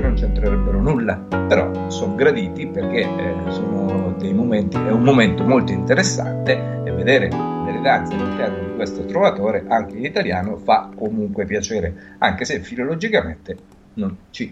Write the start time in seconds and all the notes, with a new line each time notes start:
Already playing: G2 F#3 G3 B3 D4 F#4 B4
0.04 G1
0.46 B3
1.32 F#2 F#3 C#4 E4 A#4
1.74 E3
2.81 F#3 C#4 E4 C#5
3.03 E3
3.46 F#3 C#4 E4 A#4
3.89 A#3
4.74 B2 B3 D4 A4
5.17 A3
5.39 B2 B3 D4 A4
6.25 B4 E5
6.46 A3 A4 D5
6.90 F#4 B4
7.11 C#4 F#4
7.31 E3 B3 D4 G4
7.40 G#4
8.11 G3
8.17 B3 D4 F#4
8.22 D4 B4
8.31 F#4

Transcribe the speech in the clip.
non c'entrerebbero nulla però sono graditi perché eh, sono dei momenti, è un momento molto interessante e vedere delle danze all'interno di questo trovatore anche in italiano fa comunque piacere, anche se filologicamente non ci